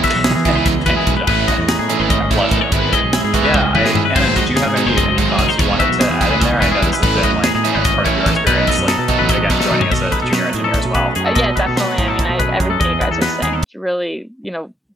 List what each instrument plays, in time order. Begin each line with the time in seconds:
Already playing: clean electric guitar E2, overdriven electric guitar E3 G#3 B3 E4
0.03 clean electric guitar F#4 E5, kick, closed hi-hat
0.15 fingered electric bass B1
0.24 clean electric guitar E4 G#4, snare, closed hi-hat
0.35 fingered electric bass E3, clean electric guitar G#4
0.45 clean electric guitar E3 G#4, overdriven electric guitar E3 G#3 B3 E4, kick, closed hi-hat
0.55 fingered electric bass C#2, clean electric guitar B4
0.65 clean electric guitar E2 D#5, kick, snare, closed hi-hat
0.86 fingered electric bass E2, clean electric guitar F#2 B4, overdriven electric guitar E3 G#3 B3 E4, kick, closed hi-hat
0.96 clean electric guitar G#4
1.07 fingered electric bass B1, clean electric guitar G#2, kick, closed hi-hat
1.17 clean electric guitar B4
1.27 fingered electric bass A1, clean electric guitar A2 B4, overdriven electric guitar E3 A3 C#4 E4, kick, crash
1.48 clean electric guitar F#4 D#5, kick, snare, closed hi-hat
1.58 fingered electric bass E2
1.68 clean electric guitar D#4 G#4, snare, closed hi-hat
1.79 fingered electric bass A2, clean electric guitar G#4
1.88 clean electric guitar E3 G#4, overdriven electric guitar E3 A3 C#4 E4, closed hi-hat
2.00 fingered electric bass G#1, clean electric guitar B4
2.10 clean electric guitar C#4 D#5, kick, closed hi-hat
2.30 fingered electric bass A1, overdriven electric guitar E3 A3 C#4 E4, clean electric guitar C#5, kick, snare, closed hi-hat
2.41 clean electric guitar A4
2.51 fingered electric bass A2, clean electric guitar E3 D#4, kick, closed hi-hat
2.61 clean electric guitar C#5
2.71 fingered electric bass G#1, clean electric guitar G#2 B4, overdriven electric guitar E3 G#3 B3 E4, kick, closed hi-hat
2.93 clean electric guitar G#4 D#5, kick, closed hi-hat
3.02 fingered electric bass B1
3.13 clean electric guitar E4 G#4, snare, closed hi-hat
3.24 fingered electric bass G#2, clean electric guitar G#4
3.34 clean electric guitar E3 F#4, overdriven electric guitar E3 G#3 B3 E4, kick, closed hi-hat
3.43 fingered electric bass C#2, clean electric guitar B4
3.54 clean electric guitar C#4 D#5, kick, high tom
3.74 fingered electric bass G#1, overdriven electric guitar E3 G#3 B3 E4, clean electric guitar B4, mid tom
3.85 clean electric guitar G#4, snare
3.94 fingered electric bass G#2, clean electric guitar G#2 E4, floor tom
4.05 clean electric guitar B4
4.15 fingered electric bass G#1, clean electric guitar G#2 C5, overdriven electric guitar D#3 F#3 C4 F#4, kick, crash
4.36 clean electric guitar F#4 D#5, kick, snare, closed hi-hat
4.46 fingered electric bass D#2
4.56 clean electric guitar D#4 G#4, snare, closed hi-hat
4.66 fingered electric bass G#2, clean electric guitar G#4
4.76 overdriven electric guitar D#3 F#3 C4 F#4, clean electric guitar G#3 G#4, closed hi-hat
4.86 fingered electric bass F#1, clean electric guitar C5
4.97 clean electric guitar C4 D#5, kick, closed hi-hat
5.18 fingered electric bass G#1, overdriven electric guitar D#3 F#3 C4 F#4, clean electric guitar C5, kick, closed hi-hat
5.29 clean electric guitar G#4
5.38 fingered electric bass F#1, clean electric guitar D#3 D#4, kick, snare, closed hi-hat
5.49 clean electric guitar C5
5.58 fingered electric bass E1, clean electric guitar E2 C#5, overdriven electric guitar E3 G#3 B3 E4, kick, closed hi-hat
5.79 clean electric guitar F#4 E5, kick, closed hi-hat
5.89 fingered electric bass B1
5.99 clean electric guitar E4 G#4, snare, closed hi-hat
6.10 fingered electric bass E2, clean electric guitar G#4
6.21 clean electric guitar E3 G#4, overdriven electric guitar E3 G#3 B3 E4, kick, snare, closed hi-hat
6.29 fingered electric bass C#2, clean electric guitar B4
6.40 clean electric guitar C#4 D#5, kick, snare, closed hi-hat
6.60 fingered electric bass E1, overdriven electric guitar E3 G#3 B3 E4, clean electric guitar B4, kick, snare, closed hi-hat
6.71 clean electric guitar G#4
6.82 fingered electric bass E2, clean electric guitar B2 E4, kick, closed hi-hat
6.93 clean electric guitar B4
7.02 fingered electric bass A1, clean electric guitar A2 B4, overdriven electric guitar E3 A3 C#4 E4, kick, crash
7.23 clean electric guitar F#4 D#5, kick, closed hi-hat
7.33 fingered electric bass E2
7.44 clean electric guitar D#4 G#4, snare, closed hi-hat
7.55 fingered electric bass A2, clean electric guitar G#4
7.63 clean electric guitar E3 G#4, overdriven electric guitar E3 A3 C#4 E4, closed hi-hat
7.75 fingered electric bass G#1, clean electric guitar B4
7.85 clean electric guitar C#4 D#5, kick, snare, closed hi-hat
8.05 fingered electric bass A1, overdriven electric guitar E3 A3 C#4 E4, clean electric guitar C#5, kick, closed hi-hat
8.15 clean electric guitar A4
8.25 fingered electric bass A1, clean electric guitar E3 D#4, kick, snare, closed hi-hat
8.36 clean electric guitar C#5
8.46 fingered electric bass B1, clean electric guitar B2 B4, overdriven electric guitar B2 F#3 A3 D#4, kick, closed hi-hat
8.67 clean electric guitar A4 D#5, kick, closed hi-hat
8.78 fingered electric bass F#2
8.88 clean electric guitar D#4 A4, snare, closed hi-hat
8.98 fingered electric bass B2, clean electric guitar A4
9.08 overdriven electric guitar B2 F#3 A3 D#4, clean electric guitar F#3 A4, kick, closed hi-hat
9.19 fingered electric bass A1, clean electric guitar B4
9.29 clean electric guitar A3 D#5, kick, closed hi-hat
9.50 fingered electric bass B1, overdriven electric guitar B2 F#3 A3 D#4, clean electric guitar B4, kick, snare, closed hi-hat
9.60 clean electric guitar A4, snare
9.70 clean electric guitar F#2 D#4, fingered electric bass B2, mid tom
9.81 clean electric guitar C#5, floor tom
9.91 clean electric guitar B2 A4 D#5, fingered electric bass B2, kick, crash
10.11 clean electric guitar D#4 B4, kick, closed hi-hat
10.22 fingered electric bass B2, clean electric guitar A4
10.32 clean electric guitar F#3 A3 B4, snare, closed hi-hat
10.53 fingered electric bass A2, clean electric guitar D#4 G#4, closed hi-hat
10.64 clean electric guitar A4
10.73 clean electric guitar A3, kick, snare, closed hi-hat
10.85 fingered electric bass B2
10.94 clean electric guitar F#2 G#4 B4, kick, closed hi-hat
11.15 fingered electric bass F#2, clean electric guitar D#4 G#4, closed hi-hat
11.26 clean electric guitar A4
11.35 clean electric guitar B2 A4 D#5, fingered electric bass B2, kick, closed hi-hat
11.56 clean electric guitar D#4 B4, kick, closed hi-hat
11.66 fingered electric bass B2, clean electric guitar A4
11.76 clean electric guitar F#3 A3 B4, snare, closed hi-hat
11.97 fingered electric bass A2, clean electric guitar D#4 G#4, kick, closed hi-hat
12.08 clean electric guitar A4
12.19 clean electric guitar A3, kick, closed hi-hat
12.29 fingered electric bass B2
12.39 clean electric guitar F#2 G#4 B4, kick, closed hi-hat
12.59 fingered electric bass F#2, clean electric guitar D#4 G#4, kick, closed hi-hat
12.70 clean electric guitar A4
12.80 clean electric guitar E2 G#4 D#5, fingered electric bass E2, kick, closed hi-hat
13.01 clean electric guitar D#4 B4, kick, closed hi-hat
13.11 fingered electric bass E2, clean electric guitar A4
13.21 clean electric guitar B3 B4, snare, closed hi-hat
13.42 fingered electric bass D#2, clean electric guitar D#4 G#4, closed hi-hat
13.53 clean electric guitar A4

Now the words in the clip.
Thank you, Jon. I am I'm blushing over here. Yeah, I Anna, did you have any any thoughts you wanted to add in there? I know this has been like, you know, part of your experience like again joining as a junior engineer as well. Uh, yeah, definitely. I mean, I everything you guys are saying really, you know,